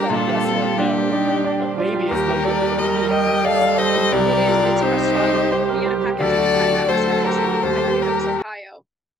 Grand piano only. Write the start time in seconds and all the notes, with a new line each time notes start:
Already playing: G2 D4 G4 A4 C5 D5
0.10 A#2
0.27 G4
0.45 A4
0.62 G4
0.78 D4
0.95 G4
1.11 D5
1.28 G4
1.44 D5
1.61 C5
1.78 D5
1.95 G4
2.11 D#2
2.28 G4
2.45 A4
2.62 G4
2.78 G3
2.96 G4
3.12 D#5
3.27 G4
3.45 D#5
3.62 D5
3.78 G4
3.95 G3
4.12 C2
4.29 G4
4.47 A4
4.64 G4
4.81 C4
4.99 G4
5.17 D#5
5.34 G4
5.52 C5
5.69 A#4
5.86 C5
6.04 G4
6.20 D2
6.37 F#4
6.54 G4
6.71 F#4
6.89 A3
7.07 F#4
7.25 C5
7.44 F#4
7.63 D#2
7.83 G4
8.03 A4
8.22 G4